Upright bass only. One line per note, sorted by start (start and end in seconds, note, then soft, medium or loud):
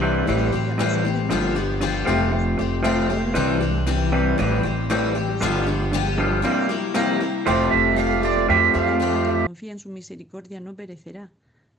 0.00 0.25 C2 medium
0.28 0.52 A1 medium
0.54 1.27 A1 medium
1.30 2.04 G1 medium
2.08 2.55 F1 loud
2.60 3.32 F1 medium
3.36 4.35 C2 loud
4.39 4.63 A1 medium
4.65 5.38 A1 medium
5.42 6.41 G1 loud
7.47 7.70 F1 medium
7.73 8.46 F1 medium
8.50 8.73 F2 medium
8.75 9.47 F2 medium